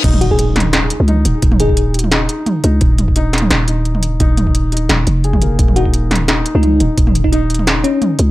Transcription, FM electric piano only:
0, 0, Header, 1, 2, 480
1, 0, Start_track
1, 0, Tempo, 346821
1, 54, Time_signature, 4, 2, 24, 8
1, 11500, End_track
2, 0, Start_track
2, 0, Title_t, "FM electric piano"
2, 0, Program_c, 0, 5
2, 290, Note_on_c, 0, 66, 89
2, 394, Note_off_c, 0, 66, 0
2, 430, Note_on_c, 0, 68, 85
2, 497, Note_off_c, 0, 68, 0
2, 539, Note_on_c, 0, 68, 73
2, 618, Note_off_c, 0, 68, 0
2, 2215, Note_on_c, 0, 68, 88
2, 2890, Note_off_c, 0, 68, 0
2, 7971, Note_on_c, 0, 66, 86
2, 8075, Note_off_c, 0, 66, 0
2, 9068, Note_on_c, 0, 63, 95
2, 9417, Note_off_c, 0, 63, 0
2, 10023, Note_on_c, 0, 63, 90
2, 10094, Note_off_c, 0, 63, 0
2, 10132, Note_on_c, 0, 63, 73
2, 10215, Note_off_c, 0, 63, 0
2, 10845, Note_on_c, 0, 61, 95
2, 11217, Note_off_c, 0, 61, 0
2, 11500, End_track
0, 0, End_of_file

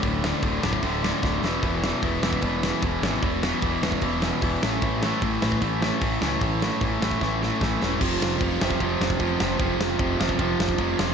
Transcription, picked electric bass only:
0, 0, Header, 1, 2, 480
1, 0, Start_track
1, 0, Tempo, 398142
1, 46, Time_signature, 4, 2, 24, 8
1, 13426, End_track
2, 0, Start_track
2, 0, Title_t, "Picked electric bass"
2, 0, Program_c, 0, 34
2, 39, Note_on_c, 0, 26, 99
2, 388, Note_off_c, 0, 26, 0
2, 515, Note_on_c, 0, 26, 78
2, 693, Note_off_c, 0, 26, 0
2, 767, Note_on_c, 0, 26, 86
2, 941, Note_off_c, 0, 26, 0
2, 997, Note_on_c, 0, 26, 80
2, 1348, Note_off_c, 0, 26, 0
2, 1482, Note_on_c, 0, 26, 78
2, 1658, Note_off_c, 0, 26, 0
2, 1716, Note_on_c, 0, 28, 82
2, 1895, Note_off_c, 0, 28, 0
2, 1969, Note_on_c, 0, 28, 97
2, 2317, Note_off_c, 0, 28, 0
2, 2447, Note_on_c, 0, 28, 79
2, 2622, Note_off_c, 0, 28, 0
2, 2680, Note_on_c, 0, 28, 89
2, 2858, Note_off_c, 0, 28, 0
2, 2925, Note_on_c, 0, 28, 81
2, 3275, Note_off_c, 0, 28, 0
2, 3407, Note_on_c, 0, 28, 83
2, 3583, Note_off_c, 0, 28, 0
2, 3643, Note_on_c, 0, 32, 88
2, 3821, Note_off_c, 0, 32, 0
2, 3888, Note_on_c, 0, 28, 94
2, 4238, Note_off_c, 0, 28, 0
2, 4371, Note_on_c, 0, 28, 80
2, 4547, Note_off_c, 0, 28, 0
2, 4605, Note_on_c, 0, 28, 82
2, 4783, Note_off_c, 0, 28, 0
2, 4843, Note_on_c, 0, 28, 82
2, 5196, Note_off_c, 0, 28, 0
2, 5329, Note_on_c, 0, 28, 83
2, 5507, Note_off_c, 0, 28, 0
2, 5584, Note_on_c, 0, 33, 90
2, 5756, Note_off_c, 0, 33, 0
2, 5811, Note_on_c, 0, 33, 91
2, 6162, Note_off_c, 0, 33, 0
2, 6292, Note_on_c, 0, 33, 83
2, 6469, Note_off_c, 0, 33, 0
2, 6544, Note_on_c, 0, 33, 87
2, 6717, Note_off_c, 0, 33, 0
2, 6771, Note_on_c, 0, 33, 91
2, 7122, Note_off_c, 0, 33, 0
2, 7254, Note_on_c, 0, 33, 86
2, 7431, Note_off_c, 0, 33, 0
2, 7496, Note_on_c, 0, 37, 87
2, 7673, Note_off_c, 0, 37, 0
2, 7729, Note_on_c, 0, 33, 96
2, 8081, Note_off_c, 0, 33, 0
2, 8211, Note_on_c, 0, 33, 85
2, 8390, Note_off_c, 0, 33, 0
2, 8459, Note_on_c, 0, 33, 84
2, 8635, Note_off_c, 0, 33, 0
2, 8697, Note_on_c, 0, 33, 88
2, 9046, Note_off_c, 0, 33, 0
2, 9176, Note_on_c, 0, 33, 80
2, 9352, Note_off_c, 0, 33, 0
2, 9430, Note_on_c, 0, 28, 82
2, 9601, Note_off_c, 0, 28, 0
2, 9657, Note_on_c, 0, 29, 97
2, 9843, Note_off_c, 0, 29, 0
2, 9897, Note_on_c, 0, 29, 87
2, 10083, Note_off_c, 0, 29, 0
2, 10133, Note_on_c, 0, 29, 86
2, 10320, Note_off_c, 0, 29, 0
2, 10386, Note_on_c, 0, 29, 91
2, 10568, Note_off_c, 0, 29, 0
2, 10616, Note_on_c, 0, 29, 89
2, 10802, Note_off_c, 0, 29, 0
2, 10857, Note_on_c, 0, 29, 94
2, 11042, Note_off_c, 0, 29, 0
2, 11088, Note_on_c, 0, 29, 90
2, 11276, Note_off_c, 0, 29, 0
2, 11342, Note_on_c, 0, 29, 100
2, 11524, Note_off_c, 0, 29, 0
2, 11566, Note_on_c, 0, 29, 103
2, 11753, Note_off_c, 0, 29, 0
2, 11802, Note_on_c, 0, 29, 86
2, 11991, Note_off_c, 0, 29, 0
2, 12053, Note_on_c, 0, 29, 85
2, 12237, Note_off_c, 0, 29, 0
2, 12296, Note_on_c, 0, 29, 95
2, 12478, Note_off_c, 0, 29, 0
2, 12521, Note_on_c, 0, 29, 94
2, 12708, Note_off_c, 0, 29, 0
2, 12773, Note_on_c, 0, 29, 93
2, 12955, Note_off_c, 0, 29, 0
2, 13002, Note_on_c, 0, 29, 87
2, 13188, Note_off_c, 0, 29, 0
2, 13247, Note_on_c, 0, 29, 97
2, 13426, Note_off_c, 0, 29, 0
2, 13426, End_track
0, 0, End_of_file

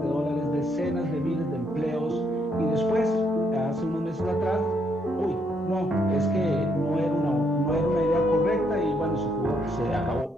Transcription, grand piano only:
0, 0, Header, 1, 2, 480
1, 0, Start_track
1, 0, Tempo, 835655
1, 476, Time_signature, 4, 2, 24, 8
1, 1441, Tempo, 849858
1, 3841, Tempo, 910470
1, 4801, Tempo, 862069
1, 5719, End_track
2, 0, Start_track
2, 0, Title_t, "Grand piano"
2, 0, Program_c, 0, 0
2, 0, Control_c, 0, 64, 127
2, 0, Note_on_c, 0, 40, 47
2, 0, Note_on_c, 0, 52, 39
2, 0, Note_on_c, 0, 58, 42
2, 7, Note_off_c, 0, 52, 0
2, 7, Note_on_c, 0, 52, 36
2, 148, Note_off_c, 0, 58, 0
2, 245, Note_on_c, 0, 58, 42
2, 384, Note_off_c, 0, 52, 0
2, 455, Note_off_c, 0, 40, 0
2, 479, Note_off_c, 0, 58, 0
2, 479, Note_on_c, 0, 41, 46
2, 485, Control_c, 0, 64, 0
2, 580, Control_c, 0, 64, 127
2, 720, Note_on_c, 0, 53, 38
2, 960, Note_on_c, 0, 57, 38
2, 1104, Note_off_c, 0, 53, 0
2, 1206, Note_on_c, 0, 53, 47
2, 1346, Note_off_c, 0, 57, 0
2, 1419, Note_off_c, 0, 41, 0
2, 1448, Note_on_c, 0, 41, 51
2, 1587, Note_off_c, 0, 53, 0
2, 1684, Note_on_c, 0, 57, 45
2, 1921, Note_on_c, 0, 53, 40
2, 2064, Note_off_c, 0, 57, 0
2, 2157, Note_on_c, 0, 57, 46
2, 2302, Note_off_c, 0, 53, 0
2, 2377, Note_off_c, 0, 41, 0
2, 2391, Note_on_c, 0, 42, 56
2, 2396, Note_off_c, 0, 57, 0
2, 2406, Control_c, 0, 64, 0
2, 2509, Control_c, 0, 64, 127
2, 2636, Note_on_c, 0, 54, 36
2, 2881, Note_on_c, 0, 60, 40
2, 3027, Note_off_c, 0, 54, 0
2, 3126, Note_on_c, 0, 54, 47
2, 3269, Note_off_c, 0, 60, 0
2, 3340, Note_off_c, 0, 42, 0
2, 3362, Note_on_c, 0, 43, 63
2, 3366, Note_off_c, 0, 54, 0
2, 3375, Control_c, 0, 64, 0
2, 3455, Control_c, 0, 64, 127
2, 3607, Note_on_c, 0, 50, 43
2, 3838, Note_on_c, 0, 58, 39
2, 3986, Note_off_c, 0, 50, 0
2, 4074, Note_on_c, 0, 50, 47
2, 4234, Note_off_c, 0, 58, 0
2, 4312, Note_off_c, 0, 43, 0
2, 4326, Note_on_c, 0, 32, 60
2, 4330, Note_off_c, 0, 50, 0
2, 4345, Control_c, 0, 64, 0
2, 4428, Control_c, 0, 64, 127
2, 4570, Note_on_c, 0, 44, 44
2, 4806, Note_on_c, 0, 59, 47
2, 4944, Note_off_c, 0, 44, 0
2, 5041, Note_on_c, 0, 44, 48
2, 5188, Note_off_c, 0, 59, 0
2, 5256, Note_off_c, 0, 32, 0
2, 5282, Note_off_c, 0, 44, 0
2, 5284, Note_on_c, 0, 33, 64
2, 5293, Control_c, 0, 64, 0
2, 5370, Control_c, 0, 64, 127
2, 5529, Note_on_c, 0, 40, 45
2, 5719, Note_off_c, 0, 33, 0
2, 5719, Note_off_c, 0, 40, 0
2, 5719, End_track
0, 0, End_of_file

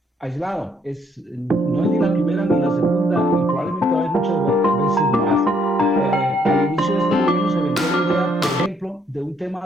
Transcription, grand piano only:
0, 0, Header, 1, 2, 480
1, 0, Start_track
1, 0, Key_signature, -1, "minor"
1, 0, Tempo, 659341
1, 1099, Time_signature, 4, 2, 24, 8
1, 6304, End_track
2, 0, Start_track
2, 0, Title_t, "Grand piano"
2, 0, Program_c, 0, 0
2, 1094, Note_on_c, 0, 53, 82
2, 1096, Note_on_c, 0, 62, 78
2, 1099, Note_on_c, 0, 72, 95
2, 1427, Note_off_c, 0, 53, 0
2, 1429, Note_off_c, 0, 62, 0
2, 1430, Note_off_c, 0, 72, 0
2, 1457, Note_on_c, 0, 53, 68
2, 1460, Note_on_c, 0, 62, 65
2, 1462, Note_on_c, 0, 72, 77
2, 1789, Note_off_c, 0, 53, 0
2, 1790, Note_off_c, 0, 62, 0
2, 1792, Note_off_c, 0, 72, 0
2, 1818, Note_on_c, 0, 53, 70
2, 1822, Note_on_c, 0, 62, 67
2, 1823, Note_on_c, 0, 72, 82
2, 2039, Note_off_c, 0, 53, 0
2, 2041, Note_off_c, 0, 62, 0
2, 2041, Note_off_c, 0, 72, 0
2, 2057, Note_on_c, 0, 53, 87
2, 2058, Note_on_c, 0, 62, 80
2, 2060, Note_on_c, 0, 72, 90
2, 2389, Note_off_c, 0, 53, 0
2, 2390, Note_off_c, 0, 62, 0
2, 2390, Note_off_c, 0, 72, 0
2, 2416, Note_on_c, 0, 53, 75
2, 2418, Note_on_c, 0, 62, 69
2, 2421, Note_on_c, 0, 72, 83
2, 2530, Note_off_c, 0, 53, 0
2, 2531, Note_off_c, 0, 62, 0
2, 2533, Note_off_c, 0, 72, 0
2, 3015, Note_on_c, 0, 55, 84
2, 3017, Note_on_c, 0, 65, 78
2, 3019, Note_on_c, 0, 70, 93
2, 3348, Note_off_c, 0, 55, 0
2, 3349, Note_off_c, 0, 65, 0
2, 3350, Note_off_c, 0, 70, 0
2, 3376, Note_on_c, 0, 55, 69
2, 3377, Note_on_c, 0, 65, 65
2, 3380, Note_on_c, 0, 70, 78
2, 3708, Note_off_c, 0, 55, 0
2, 3709, Note_off_c, 0, 65, 0
2, 3711, Note_off_c, 0, 70, 0
2, 3734, Note_on_c, 0, 55, 74
2, 3736, Note_on_c, 0, 65, 69
2, 3739, Note_on_c, 0, 70, 82
2, 3957, Note_off_c, 0, 55, 0
2, 3958, Note_off_c, 0, 65, 0
2, 3960, Note_off_c, 0, 70, 0
2, 3974, Note_on_c, 0, 55, 88
2, 3977, Note_on_c, 0, 65, 82
2, 3979, Note_on_c, 0, 70, 93
2, 4307, Note_off_c, 0, 55, 0
2, 4309, Note_off_c, 0, 65, 0
2, 4310, Note_off_c, 0, 70, 0
2, 4334, Note_on_c, 0, 55, 77
2, 4337, Note_on_c, 0, 65, 68
2, 4339, Note_on_c, 0, 70, 82
2, 4449, Note_off_c, 0, 55, 0
2, 4451, Note_off_c, 0, 65, 0
2, 4452, Note_off_c, 0, 70, 0
2, 4693, Note_on_c, 0, 55, 75
2, 4697, Note_on_c, 0, 65, 71
2, 4698, Note_on_c, 0, 70, 84
2, 4809, Note_off_c, 0, 55, 0
2, 4811, Note_off_c, 0, 65, 0
2, 4811, Note_off_c, 0, 70, 0
2, 4936, Note_on_c, 0, 53, 87
2, 4938, Note_on_c, 0, 62, 78
2, 4940, Note_on_c, 0, 72, 92
2, 5268, Note_off_c, 0, 53, 0
2, 5269, Note_off_c, 0, 62, 0
2, 5270, Note_off_c, 0, 72, 0
2, 5295, Note_on_c, 0, 53, 71
2, 5297, Note_on_c, 0, 62, 67
2, 5299, Note_on_c, 0, 72, 80
2, 5628, Note_off_c, 0, 53, 0
2, 5629, Note_off_c, 0, 62, 0
2, 5630, Note_off_c, 0, 72, 0
2, 5656, Note_on_c, 0, 53, 73
2, 5657, Note_on_c, 0, 62, 70
2, 5659, Note_on_c, 0, 72, 82
2, 5878, Note_off_c, 0, 53, 0
2, 5879, Note_off_c, 0, 62, 0
2, 5880, Note_off_c, 0, 72, 0
2, 5894, Note_on_c, 0, 53, 88
2, 5896, Note_on_c, 0, 62, 79
2, 5899, Note_on_c, 0, 72, 98
2, 6228, Note_off_c, 0, 53, 0
2, 6228, Note_off_c, 0, 62, 0
2, 6230, Note_off_c, 0, 72, 0
2, 6253, Note_on_c, 0, 53, 79
2, 6256, Note_on_c, 0, 62, 67
2, 6258, Note_on_c, 0, 72, 88
2, 6304, Note_off_c, 0, 53, 0
2, 6304, Note_off_c, 0, 62, 0
2, 6304, Note_off_c, 0, 72, 0
2, 6304, End_track
0, 0, End_of_file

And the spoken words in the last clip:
aislado, es, no es ni la primera ni la segunda y probablemente va a haber muchas veces más. Eh, al inicio de este gobierno se vendió la idea, por ejemplo, de un tema